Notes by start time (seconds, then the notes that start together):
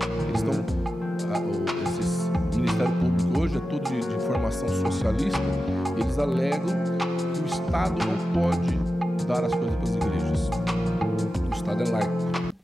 Already playing: A#1 D#3 F3 F#3 A#3 C4 F4 A#4
0.02 clap, open hi-hat, shaker
0.19 D#3, shaker
0.34 A2 D#3, low woodblock
0.52 F3, open hi-hat, shaker
0.68 F2 C3 F3 A3 F4 A4, kick, open hi-hat, shaker
0.85 A3, low woodblock, shaker
1.01 C4
1.19 open hi-hat, shaker
1.34 F4, open hi-hat, low woodblock, shaker
1.53 shaker
1.68 clap
1.85 F3, open hi-hat, low woodblock, shaker
2.01 F3, open hi-hat, shaker
2.18 A3, shaker
2.34 D#2 F3, kick, low woodblock
2.52 A3, open hi-hat, shaker
2.68 A2 C4, clap, open hi-hat, shaker
2.86 low woodblock, shaker
3.01 F2 F4
3.19 open hi-hat, shaker
3.34 F#2 C#3 F#3 A#3 F#4 A#4, kick, open hi-hat, low woodblock, shaker
3.52 F#3, shaker
3.68 F#3
3.85 A#3, open hi-hat, low woodblock, shaker
4.01 F#3, open hi-hat, shaker
4.19 A#3, shaker
4.35 C#4, kick, low woodblock
4.52 open hi-hat, shaker
4.67 F#2 F#4, open hi-hat, shaker
4.85 low woodblock, shaker
5.01 F#2 C#5, kick
5.19 F#3, open hi-hat, shaker
5.34 C#2 A#3, clap, open hi-hat, low woodblock, shaker
5.53 shaker
5.68 F#2
5.85 C#4, open hi-hat, low woodblock, shaker
6.01 F2 C3 F3 A3 F4 A4, kick, open hi-hat, low woodblock, shaker
6.19 A3, shaker
6.34 F3
6.52 A3, open hi-hat, low woodblock, shaker
6.68 C4, open hi-hat, shaker
6.86 shaker
7.01 A3, clap, low woodblock
7.19 open hi-hat, shaker
7.34 open hi-hat, shaker
7.52 F3, low woodblock, shaker
7.68 D#2 F3, kick
7.85 A3, open hi-hat, shaker
8.01 A2 F3, clap, open hi-hat, low woodblock, shaker
8.19 A3, shaker
8.34 F2 C4
8.52 open hi-hat, low woodblock, shaker
8.68 D#2 D#3 F3 A#3 F4 A#4, kick, open hi-hat, shaker
8.86 shaker
9.01 low woodblock
9.19 D#3, open hi-hat, shaker
9.34 D#3, open hi-hat, shaker
9.52 F3, low woodblock, shaker
9.68 D#3, kick
9.86 F3, open hi-hat, shaker
10.01 D#2 F#3, open hi-hat, low woodblock, shaker
10.19 shaker
10.35 F3, kick
10.52 A#1, open hi-hat, low woodblock, shaker
10.68 clap, open hi-hat, shaker
10.86 D#3, shaker
11.01 A2 D#3, low woodblock
11.19 F3, open hi-hat, shaker
11.35 F2 C3 F3 A3 A4, kick, open hi-hat, shaker
11.52 A3, low woodblock, shaker
11.68 C4
11.86 open hi-hat, shaker
12.01 A3, open hi-hat, low woodblock, shaker
12.20 shaker
12.35 clap